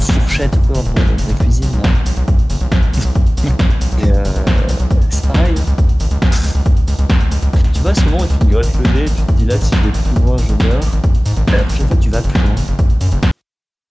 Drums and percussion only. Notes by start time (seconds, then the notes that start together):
0.09 kick, snare, closed hi-hat, shaker
0.20 closed hi-hat, shaker
0.31 open hi-hat, shaker
0.42 closed hi-hat, shaker
0.53 kick, closed hi-hat, shaker
0.64 closed hi-hat, shaker
0.75 open hi-hat, shaker
0.86 closed hi-hat, shaker
0.96 kick, snare, open hi-hat, shaker
1.07 closed hi-hat, shaker
1.18 open hi-hat, shaker
1.29 closed hi-hat, shaker
1.40 kick, closed hi-hat, shaker
1.51 closed hi-hat, shaker
1.62 open hi-hat, shaker
1.73 closed hi-hat, shaker
1.84 kick, snare, closed hi-hat, shaker
1.95 closed hi-hat, shaker
2.06 open hi-hat, shaker
2.17 closed hi-hat, shaker
2.28 kick, closed hi-hat, shaker
2.39 closed hi-hat, shaker
2.50 open hi-hat, shaker
2.61 closed hi-hat, shaker
2.72 kick, snare, closed hi-hat, shaker
2.83 closed hi-hat, shaker
2.94 open hi-hat, shaker
3.04 open hi-hat, shaker
3.15 kick, closed hi-hat, shaker
3.26 closed hi-hat, shaker
3.37 open hi-hat, shaker
3.48 closed hi-hat, shaker
3.59 kick, snare, closed hi-hat, shaker
3.70 closed hi-hat, shaker
3.81 open hi-hat, shaker
3.92 closed hi-hat, shaker
4.03 kick, closed hi-hat, shaker
4.14 closed hi-hat, shaker
4.25 open hi-hat, shaker
4.36 closed hi-hat, shaker
4.47 kick, snare, open hi-hat, shaker
4.58 closed hi-hat, shaker
4.69 open hi-hat, shaker
4.80 closed hi-hat, shaker
4.91 kick, closed hi-hat, shaker
5.02 closed hi-hat, shaker
5.12 open hi-hat, shaker
5.23 closed hi-hat, shaker
5.34 kick, snare, closed hi-hat, shaker
5.45 closed hi-hat, shaker
5.56 open hi-hat, shaker
5.67 closed hi-hat, shaker
5.78 kick, closed hi-hat, shaker
5.89 closed hi-hat, shaker
6.00 open hi-hat, shaker
6.11 closed hi-hat, shaker
6.22 kick, snare, closed hi-hat, shaker
6.33 closed hi-hat, shaker
6.44 open hi-hat, shaker
6.55 open hi-hat, shaker
6.66 kick, closed hi-hat, shaker
6.77 closed hi-hat, shaker
6.88 open hi-hat, shaker
6.99 closed hi-hat, shaker
7.10 kick, snare, closed hi-hat, shaker
7.21 closed hi-hat, shaker
7.31 open hi-hat, shaker
7.42 closed hi-hat, shaker
7.53 kick, closed hi-hat, shaker
7.64 snare, closed hi-hat, shaker
7.75 open hi-hat, shaker
7.86 closed hi-hat, shaker
7.97 kick, snare, open hi-hat, shaker
8.08 closed hi-hat, shaker
8.19 open hi-hat, shaker
8.30 closed hi-hat, shaker
8.41 kick, closed hi-hat, shaker
8.52 closed hi-hat, shaker
8.63 open hi-hat, shaker
8.74 closed hi-hat, shaker
8.85 kick, snare, closed hi-hat, shaker
8.96 closed hi-hat, shaker
9.07 open hi-hat, shaker
9.18 closed hi-hat, shaker
9.29 kick, closed hi-hat, shaker
9.39 closed hi-hat, shaker
9.50 open hi-hat, shaker
9.61 closed hi-hat, shaker
9.72 kick, snare, closed hi-hat, shaker
9.83 closed hi-hat, shaker
9.94 open hi-hat, shaker
10.05 open hi-hat, shaker
10.16 kick, closed hi-hat, shaker
10.27 closed hi-hat, shaker
10.38 open hi-hat, shaker
10.49 closed hi-hat, shaker
10.60 kick, snare, closed hi-hat, shaker
10.71 closed hi-hat, shaker
10.82 open hi-hat, shaker
10.93 closed hi-hat, shaker
11.04 kick, closed hi-hat, shaker
11.15 closed hi-hat, shaker
11.26 open hi-hat, shaker
11.37 closed hi-hat, shaker
11.47 kick, snare, open hi-hat, shaker
11.58 closed hi-hat, shaker
11.69 open hi-hat, shaker
11.80 closed hi-hat, shaker
11.91 kick, closed hi-hat, shaker
12.02 closed hi-hat, shaker
12.13 open hi-hat, shaker
12.24 closed hi-hat, shaker
12.35 kick, snare, closed hi-hat, shaker
12.46 closed hi-hat, shaker
12.57 open hi-hat, shaker
12.68 closed hi-hat, shaker
12.79 kick, closed hi-hat, shaker
12.90 closed hi-hat, shaker
13.01 open hi-hat, shaker
13.12 closed hi-hat, shaker
13.23 kick, snare, closed hi-hat, shaker